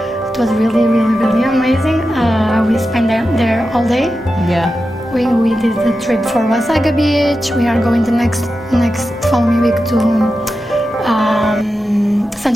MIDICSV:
0, 0, Header, 1, 4, 480
1, 0, Start_track
1, 0, Tempo, 502934
1, 204, Time_signature, 5, 2, 24, 8
1, 6443, Tempo, 493421
1, 11171, End_track
2, 0, Start_track
2, 0, Title_t, "Santur"
2, 0, Program_c, 0, 15
2, 0, Note_on_c, 0, 72, 60
2, 0, Note_on_c, 0, 74, 76
2, 0, Note_on_c, 0, 76, 55
2, 465, Note_off_c, 0, 72, 0
2, 469, Note_on_c, 0, 72, 74
2, 697, Note_off_c, 0, 74, 0
2, 701, Note_on_c, 0, 74, 75
2, 1174, Note_off_c, 0, 76, 0
2, 1177, Note_on_c, 0, 76, 87
2, 1414, Note_on_c, 0, 78, 76
2, 1656, Note_off_c, 0, 76, 0
2, 1660, Note_on_c, 0, 76, 79
2, 2376, Note_off_c, 0, 78, 0
2, 2380, Note_on_c, 0, 78, 79
2, 2617, Note_off_c, 0, 76, 0
2, 2620, Note_on_c, 0, 76, 75
2, 2685, Note_off_c, 0, 76, 0
2, 2689, Note_on_c, 0, 76, 50
2, 2764, Note_off_c, 0, 76, 0
2, 2768, Note_on_c, 0, 76, 55
2, 2836, Note_off_c, 0, 76, 0
2, 2839, Note_on_c, 0, 76, 43
2, 2905, Note_off_c, 0, 76, 0
2, 2909, Note_on_c, 0, 76, 48
2, 2969, Note_off_c, 0, 76, 0
2, 2973, Note_on_c, 0, 76, 46
2, 2988, Note_off_c, 0, 72, 0
2, 3038, Note_off_c, 0, 76, 0
2, 3042, Note_on_c, 0, 76, 47
2, 3048, Note_off_c, 0, 74, 0
2, 3116, Note_off_c, 0, 76, 0
2, 3119, Note_on_c, 0, 76, 46
2, 3187, Note_off_c, 0, 76, 0
2, 3191, Note_on_c, 0, 76, 57
2, 3839, Note_off_c, 0, 78, 0
2, 3843, Note_on_c, 0, 78, 66
2, 4071, Note_on_c, 0, 81, 86
2, 4427, Note_on_c, 0, 79, 75
2, 4484, Note_off_c, 0, 78, 0
2, 5255, Note_on_c, 0, 72, 73
2, 5394, Note_off_c, 0, 76, 0
2, 5495, Note_on_c, 0, 74, 73
2, 5925, Note_off_c, 0, 81, 0
2, 5972, Note_on_c, 0, 76, 91
2, 6216, Note_on_c, 0, 78, 82
2, 6273, Note_off_c, 0, 79, 0
2, 6452, Note_off_c, 0, 76, 0
2, 6456, Note_on_c, 0, 76, 78
2, 7179, Note_off_c, 0, 78, 0
2, 7183, Note_on_c, 0, 78, 86
2, 7330, Note_off_c, 0, 78, 0
2, 7334, Note_on_c, 0, 78, 52
2, 7418, Note_off_c, 0, 76, 0
2, 7422, Note_on_c, 0, 76, 71
2, 7800, Note_off_c, 0, 72, 0
2, 7869, Note_off_c, 0, 74, 0
2, 8360, Note_off_c, 0, 76, 0
2, 8364, Note_on_c, 0, 76, 89
2, 8843, Note_on_c, 0, 74, 86
2, 9087, Note_on_c, 0, 72, 77
2, 9199, Note_off_c, 0, 74, 0
2, 9203, Note_on_c, 0, 74, 75
2, 9328, Note_off_c, 0, 72, 0
2, 9332, Note_on_c, 0, 72, 67
2, 9426, Note_off_c, 0, 78, 0
2, 10049, Note_off_c, 0, 72, 0
2, 10052, Note_on_c, 0, 72, 77
2, 10279, Note_off_c, 0, 74, 0
2, 10283, Note_on_c, 0, 74, 88
2, 10610, Note_off_c, 0, 76, 0
2, 10755, Note_on_c, 0, 76, 91
2, 10994, Note_on_c, 0, 78, 90
2, 11171, Note_off_c, 0, 72, 0
2, 11171, Note_off_c, 0, 74, 0
2, 11171, Note_off_c, 0, 76, 0
2, 11171, Note_off_c, 0, 78, 0
2, 11171, End_track
3, 0, Start_track
3, 0, Title_t, "Tanpura"
3, 0, Program_c, 1, 104
3, 0, Note_on_c, 1, 36, 59
3, 0, Note_on_c, 1, 43, 47
3, 0, Note_on_c, 1, 48, 56
3, 142, Note_off_c, 1, 43, 0
3, 142, Note_on_c, 1, 43, 50
3, 736, Note_off_c, 1, 48, 0
3, 736, Note_on_c, 1, 48, 57
3, 1331, Note_off_c, 1, 48, 0
3, 1331, Note_on_c, 1, 48, 57
3, 1916, Note_off_c, 1, 36, 0
3, 1919, Note_on_c, 1, 36, 61
3, 2499, Note_off_c, 1, 43, 0
3, 2503, Note_on_c, 1, 43, 48
3, 3097, Note_off_c, 1, 48, 0
3, 3097, Note_on_c, 1, 48, 60
3, 3672, Note_off_c, 1, 48, 0
3, 3672, Note_on_c, 1, 48, 56
3, 4257, Note_off_c, 1, 36, 0
3, 4260, Note_on_c, 1, 36, 59
3, 4831, Note_off_c, 1, 43, 0
3, 4835, Note_on_c, 1, 43, 52
3, 5422, Note_off_c, 1, 48, 0
3, 5422, Note_on_c, 1, 48, 57
3, 5996, Note_off_c, 1, 48, 0
3, 5996, Note_on_c, 1, 48, 53
3, 6581, Note_off_c, 1, 36, 0
3, 6585, Note_on_c, 1, 36, 58
3, 7160, Note_off_c, 1, 43, 0
3, 7164, Note_on_c, 1, 43, 53
3, 7405, Note_off_c, 1, 43, 0
3, 7405, Note_on_c, 1, 43, 50
3, 7998, Note_off_c, 1, 48, 0
3, 7998, Note_on_c, 1, 48, 53
3, 8582, Note_off_c, 1, 48, 0
3, 8582, Note_on_c, 1, 48, 55
3, 9163, Note_off_c, 1, 36, 0
3, 9167, Note_on_c, 1, 36, 57
3, 9749, Note_off_c, 1, 43, 0
3, 9749, Note_on_c, 1, 43, 52
3, 10326, Note_off_c, 1, 48, 0
3, 10326, Note_on_c, 1, 48, 52
3, 10902, Note_off_c, 1, 48, 0
3, 10902, Note_on_c, 1, 48, 63
3, 11171, Note_off_c, 1, 36, 0
3, 11171, Note_off_c, 1, 43, 0
3, 11171, Note_off_c, 1, 48, 0
3, 11171, End_track
4, 0, Start_track
4, 0, Title_t, "Tabla"
4, 208, Note_on_c, 9, 60, 62
4, 303, Note_off_c, 9, 60, 0
4, 450, Note_on_c, 9, 60, 52
4, 545, Note_off_c, 9, 60, 0
4, 692, Note_on_c, 9, 63, 61
4, 787, Note_off_c, 9, 63, 0
4, 1173, Note_on_c, 9, 60, 63
4, 1269, Note_off_c, 9, 60, 0
4, 1410, Note_on_c, 9, 60, 55
4, 1505, Note_off_c, 9, 60, 0
4, 1653, Note_on_c, 9, 63, 65
4, 1653, Note_on_c, 9, 64, 68
4, 1749, Note_off_c, 9, 63, 0
4, 1749, Note_off_c, 9, 64, 0
4, 2134, Note_on_c, 9, 63, 71
4, 2134, Note_on_c, 9, 64, 62
4, 2229, Note_off_c, 9, 63, 0
4, 2229, Note_off_c, 9, 64, 0
4, 2374, Note_on_c, 9, 60, 54
4, 2469, Note_off_c, 9, 60, 0
4, 2617, Note_on_c, 9, 63, 84
4, 2617, Note_on_c, 9, 64, 81
4, 2712, Note_off_c, 9, 63, 0
4, 2712, Note_off_c, 9, 64, 0
4, 3100, Note_on_c, 9, 63, 70
4, 3100, Note_on_c, 9, 64, 64
4, 3195, Note_off_c, 9, 63, 0
4, 3195, Note_off_c, 9, 64, 0
4, 3337, Note_on_c, 9, 60, 55
4, 3433, Note_off_c, 9, 60, 0
4, 3581, Note_on_c, 9, 63, 64
4, 3581, Note_on_c, 9, 64, 55
4, 3676, Note_off_c, 9, 63, 0
4, 3676, Note_off_c, 9, 64, 0
4, 3821, Note_on_c, 9, 60, 54
4, 3917, Note_off_c, 9, 60, 0
4, 4060, Note_on_c, 9, 63, 71
4, 4060, Note_on_c, 9, 64, 71
4, 4155, Note_off_c, 9, 63, 0
4, 4155, Note_off_c, 9, 64, 0
4, 4297, Note_on_c, 9, 60, 51
4, 4392, Note_off_c, 9, 60, 0
4, 4417, Note_on_c, 9, 37, 49
4, 4512, Note_off_c, 9, 37, 0
4, 4531, Note_on_c, 9, 63, 66
4, 4531, Note_on_c, 9, 64, 61
4, 4626, Note_off_c, 9, 63, 0
4, 4626, Note_off_c, 9, 64, 0
4, 4771, Note_on_c, 9, 60, 55
4, 4867, Note_off_c, 9, 60, 0
4, 5013, Note_on_c, 9, 60, 66
4, 5109, Note_off_c, 9, 60, 0
4, 5489, Note_on_c, 9, 63, 66
4, 5585, Note_off_c, 9, 63, 0
4, 5969, Note_on_c, 9, 60, 68
4, 6065, Note_off_c, 9, 60, 0
4, 6446, Note_on_c, 9, 60, 73
4, 6446, Note_on_c, 9, 64, 67
4, 6544, Note_off_c, 9, 60, 0
4, 6544, Note_off_c, 9, 64, 0
4, 6683, Note_on_c, 9, 64, 48
4, 6780, Note_off_c, 9, 64, 0
4, 6924, Note_on_c, 9, 60, 64
4, 6924, Note_on_c, 9, 64, 62
4, 7022, Note_off_c, 9, 60, 0
4, 7022, Note_off_c, 9, 64, 0
4, 7170, Note_on_c, 9, 64, 49
4, 7267, Note_off_c, 9, 64, 0
4, 7409, Note_on_c, 9, 63, 86
4, 7409, Note_on_c, 9, 64, 80
4, 7506, Note_off_c, 9, 63, 0
4, 7506, Note_off_c, 9, 64, 0
4, 7892, Note_on_c, 9, 63, 68
4, 7892, Note_on_c, 9, 64, 63
4, 7990, Note_off_c, 9, 63, 0
4, 7990, Note_off_c, 9, 64, 0
4, 8136, Note_on_c, 9, 60, 56
4, 8233, Note_off_c, 9, 60, 0
4, 8375, Note_on_c, 9, 63, 70
4, 8375, Note_on_c, 9, 64, 58
4, 8473, Note_off_c, 9, 63, 0
4, 8473, Note_off_c, 9, 64, 0
4, 8615, Note_on_c, 9, 60, 53
4, 8713, Note_off_c, 9, 60, 0
4, 8740, Note_on_c, 9, 37, 57
4, 8838, Note_off_c, 9, 37, 0
4, 8860, Note_on_c, 9, 63, 76
4, 8860, Note_on_c, 9, 64, 67
4, 8957, Note_off_c, 9, 63, 0
4, 8957, Note_off_c, 9, 64, 0
4, 9336, Note_on_c, 9, 63, 66
4, 9336, Note_on_c, 9, 64, 62
4, 9434, Note_off_c, 9, 63, 0
4, 9434, Note_off_c, 9, 64, 0
4, 9573, Note_on_c, 9, 60, 57
4, 9670, Note_off_c, 9, 60, 0
4, 9806, Note_on_c, 9, 60, 73
4, 9903, Note_off_c, 9, 60, 0
4, 10285, Note_on_c, 9, 63, 74
4, 10382, Note_off_c, 9, 63, 0
4, 10518, Note_on_c, 9, 60, 65
4, 10615, Note_off_c, 9, 60, 0
4, 10757, Note_on_c, 9, 62, 67
4, 10854, Note_off_c, 9, 62, 0
4, 10877, Note_on_c, 9, 62, 63
4, 10974, Note_off_c, 9, 62, 0
4, 10996, Note_on_c, 9, 37, 56
4, 11093, Note_off_c, 9, 37, 0
4, 11117, Note_on_c, 9, 62, 57
4, 11171, Note_off_c, 9, 62, 0
4, 11171, End_track
0, 0, End_of_file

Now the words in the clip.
It was really, really, really amazing. Uh, we spent there, all day. Yeah. We, we did the trip for Wasaga Beach. We are going the next next following week to um, St.